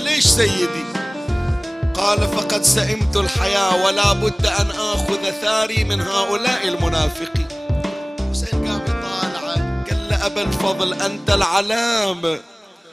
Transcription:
Already playing: D3 F3 A3 C4 D4
0.25 G1 D3 F3 G3 A#3 D4, kick, closed hi-hat
0.46 C4
0.59 A#3, closed hi-hat
0.94 C4, cross-stick, snare, closed hi-hat
1.14 D4
1.28 F1 F4, kick, closed hi-hat
1.48 kick
1.63 E4, closed hi-hat
1.83 kick
1.98 D4, closed hi-hat
2.16 G1 D3 F3 G3 A#3 D4, kick
2.32 cross-stick, snare, closed hi-hat
2.66 C2, open hi-hat
3.01 D2, kick, closed hi-hat
3.21 C4
3.35 A#3, kick, closed hi-hat
3.70 C4, cross-stick, snare, closed hi-hat
3.90 D4
4.04 C2 F4, kick, closed hi-hat
4.39 E4, kick, closed hi-hat
4.59 kick
4.73 D4, closed hi-hat
4.94 C2
5.08 cross-stick, snare, closed hi-hat
5.42 open hi-hat
5.77 G1, kick, closed hi-hat
5.97 C4
6.11 A#3, closed hi-hat
6.45 C4, cross-stick, snare, closed hi-hat
6.67 D4
6.80 F1 F4, kick, closed hi-hat
7.00 kick
7.15 E4, closed hi-hat
7.35 kick
7.50 D4, closed hi-hat
7.69 G1, kick
7.84 cross-stick, snare, closed hi-hat
8.18 C2, closed hi-hat
8.52 D2 D3 F3 C4 D4 A4, kick, closed hi-hat
8.73 C4
8.87 A#3, kick, closed hi-hat
9.22 C4, cross-stick, snare, closed hi-hat
9.41 D4
9.56 C2 F4, kick, closed hi-hat
9.90 E4, kick, closed hi-hat
10.10 kick
10.25 D4, closed hi-hat
10.43 C2 D3 F3 A3 C4 D4
10.60 cross-stick, snare, closed hi-hat
10.94 open hi-hat
11.28 G1 D3 F3 G3 A#3 D4, kick, closed hi-hat

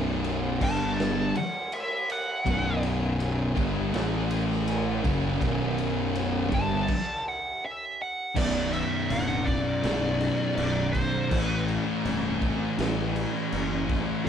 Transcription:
Already playing: B0 B1 F#2 B2
0.24 ride
0.61 G1 G2 D3 G3 A5, kick, crash
1.00 snare
1.35 F#5, ride
1.72 E5, ride
2.10 F#5, ride
2.46 B0 B1 F#2 B2, kick, ride
2.83 ride
3.20 ride
3.56 G1 G2 D3 G3, kick, ride
3.93 A1 A2 E3 A3, snare, ride
4.31 ride
4.51 snare
4.68 ride
5.04 F#1 F#2 C#3 F#3, kick, ride
5.41 B0 B1 F#2 B2, kick, ride
5.78 ride
6.15 ride
6.52 G1 G2 D3 G3 A5, kick, ride
6.88 kick, crash
7.28 F#5
7.66 E5
8.02 F#5
8.35 B0 B1 F#2 B2 D5, kick, crash
8.73 E5, crash
9.08 D1 F#5, crash
9.45 D5, kick, crash
9.83 B0 B1 F#2 B2, snare, crash
10.21 crash
10.55 B0 D5, crash
10.92 C5, kick, crash
11.29 A1 A2 E3 A3, kick, crash
11.41 B4
11.68 crash
12.05 C1, crash
12.42 kick, crash
12.78 A1 A2 E3 A3, snare, crash
13.16 crash
13.52 F#1, crash
13.89 kick, snare, crash
14.24 E2

